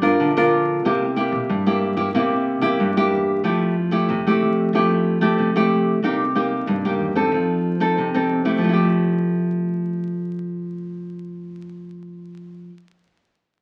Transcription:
Already playing: G3
0.02 G1 D4 F4 A#4
0.20 A#1 D3
0.37 D4 F4 A#4
0.85 C2 C3 A#3 E4 G4
1.16 A#3 E4 G4
1.32 C3
1.49 G2
1.66 A#3 E4 G4
1.97 G2 A#3 E4 G4
2.14 C2 C3 A#3 E4 G4
2.61 C2 A#3 E4 G4
2.79 D2 G2
2.97 A#3 E4 G4
3.10 E2
3.44 F2 F3 A3 E4 G4
3.91 A3 E4 G4
4.09 F2 C3
4.27 A3 E4 G4
4.40 F3
4.73 F2 F3 A3 E4 G4
5.21 A3 E4 G4
5.38 C3 F3
5.56 A3 E4 G4
6.02 C2 C3 A#3 D#4 G4
6.35 A#3 D#4 G4
6.67 C2 G2
6.85 A#3 D#4 G4
6.99 E2
7.15 C4 D#4 A4
7.32 F2 F3
7.80 C4 D#4 A4
7.97 C3 F3
8.14 C4 D#4 A4
8.45 A3 E4 G4
8.58 F1 F3
8.64 A3
8.69 E4
8.73 G4

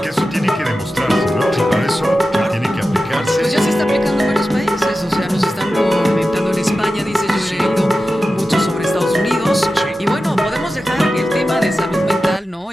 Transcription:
Already playing: E3 D#4 F#4 G#4, impact
0.04 shaker
0.17 E1, kick, cross-stick, high conga, shaker
0.35 mid tom, shaker
0.48 D#5, cross-stick, shaker
0.65 B4, high conga, shaker
0.79 B1, shaker
0.96 B4, high conga, shaker
1.08 E1 E3 D#4 F#4 B4 D#5, kick, low conga, shaker
1.13 G4
1.19 G#4
1.27 high conga, shaker
1.41 C#5, shaker
1.58 B4, high conga, shaker
1.72 D#5, kick, low conga, shaker
1.89 cross-stick, high conga, shaker
2.03 G#1 C#5, high conga, low conga, shaker
2.20 cross-stick, shaker
2.34 E1 C#5, kick, cross-stick, low conga, shaker
2.52 shaker
2.65 kick, cross-stick, high conga, shaker
2.82 mid tom, shaker
2.96 cross-stick, shaker
3.13 B4, high conga, shaker
3.27 B4, shaker
3.44 high conga, shaker
3.55 G#1 G#3 D#4 F#4 B4, kick, low conga, shaker
3.60 B4
3.75 high conga, shaker
3.89 C#5, shaker
4.06 G#1, high conga, shaker
4.19 D#5, low conga, shaker
4.36 cross-stick, high conga, shaker
4.50 B1, kick, high conga, low conga, shaker
4.68 cross-stick, shaker
4.82 C#5, cross-stick, low conga, shaker
4.99 shaker
5.12 F#1, kick, cross-stick, high conga, shaker
5.29 mid tom, shaker
5.43 cross-stick, shaker
5.60 B4, high conga, shaker
5.71 A1 A3 E4 G#4, shaker
5.77 C#5
5.91 B4, high conga, shaker
6.05 A1 A4, kick, low conga, shaker
6.22 high conga, shaker
6.36 G#4, shaker
6.53 high conga, shaker
6.67 G#4, kick, low conga, shaker
6.84 cross-stick, high conga, shaker
6.98 G#1, high conga, low conga, shaker
7.15 cross-stick, shaker
7.29 A1 B4, kick, cross-stick, low conga, shaker
7.47 shaker
7.58 A3 E4 G#4 C#5, kick, cross-stick, high conga, shaker
7.77 mid tom, shaker
7.91 cross-stick, shaker
8.08 A4, high conga, shaker
8.22 G#4, mid tom, shaker
8.39 high conga, shaker
8.50 E1 D#3 E3 F#4 B4 E5, kick, low conga, shaker
8.55 G#4
8.69 high conga, shaker
8.83 C#5, shaker
9.00 E1 B4, high conga, shaker
9.14 D#5, low conga, shaker
9.31 cross-stick, high conga, shaker
9.45 G#1 C#5, kick, high conga, low conga, shaker
9.63 cross-stick, shaker
9.77 C#5, cross-stick, low conga, shaker
9.94 shaker
10.07 E1, kick, cross-stick, high conga, shaker
10.24 mid tom, shaker
10.38 D#5, cross-stick, shaker
10.55 B4, high conga, shaker
10.69 B1, shaker
10.86 B4, high conga, shaker
10.97 E1 E3 D#4 F#4 B4 D#5, kick, low conga, shaker
11.02 A#4
11.09 B4
11.17 high conga, shaker
11.31 C#5, shaker
11.48 E5, high conga, shaker
11.62 D#5, kick, low conga, shaker
11.79 cross-stick, high conga, shaker
11.93 G#1 C#5, high conga, low conga, shaker
12.10 cross-stick, shaker
12.24 E1 C#5, kick, cross-stick, low conga, shaker

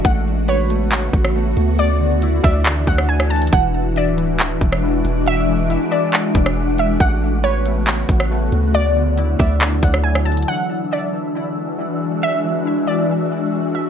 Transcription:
Already playing: F#4
0.05 A1 C#3 A3 B3 C#5 F#5, kick, closed hi-hat
0.48 B4 C#5, closed hi-hat
0.70 A3, closed hi-hat
0.92 F#4, clap, closed hi-hat
1.13 A1, kick, closed hi-hat
1.25 cross-stick
1.35 A3
1.57 D2, closed hi-hat
1.78 E3 D4 E4 D5 E5, closed hi-hat
2.00 D3
2.22 E4, closed hi-hat
2.44 D2 D5 E5, kick, open hi-hat
2.66 D3, clap, closed hi-hat
2.87 D2 F#5, kick, closed hi-hat
2.98 cross-stick
3.09 G#5
3.20 cross-stick
3.30 A5, closed hi-hat
3.36 closed hi-hat
3.42 closed hi-hat
3.47 closed hi-hat
3.52 E1 E3 G#3 D4 F#4 D5 F#5, kick, closed hi-hat
3.96 D5 E5, closed hi-hat
4.07 D1
4.17 E3, closed hi-hat
4.39 E4, clap, closed hi-hat
4.61 E1, kick, closed hi-hat
4.72 cross-stick
4.83 E3
5.05 E1, closed hi-hat
5.26 E5, closed hi-hat
5.49 E3
5.70 E4, closed hi-hat
5.91 D5 E5, closed hi-hat
6.13 E3, clap, closed hi-hat
6.35 E1, kick, closed hi-hat
6.46 cross-stick
6.78 E5, closed hi-hat
7.00 A1 C#3 A3 B3 F#4 C#5 F#5, kick, closed hi-hat
7.44 B4 C#5, closed hi-hat
7.65 A3, closed hi-hat
7.87 F#4, clap, closed hi-hat
8.09 A1, kick, closed hi-hat
8.20 cross-stick
8.31 A3
8.52 D2, closed hi-hat
8.74 D3 F#3 D4 E4 D5 E5, closed hi-hat
8.96 D3
9.18 E4, closed hi-hat
9.39 D2 D5 E5, kick, open hi-hat
9.61 D3, clap, closed hi-hat
9.83 D2 F#5, kick, closed hi-hat
9.94 cross-stick
10.04 G#5
10.15 cross-stick
10.25 A5, closed hi-hat
10.32 closed hi-hat
10.37 closed hi-hat
10.43 closed hi-hat
10.48 E3 G#3 D4 F#4 G#4 E5 F#5
10.91 D5 E5
11.13 E3
11.35 E4
11.78 E3
12.22 E5
12.44 E3
12.66 E4
12.87 D5 E5
13.09 E3
13.75 E5

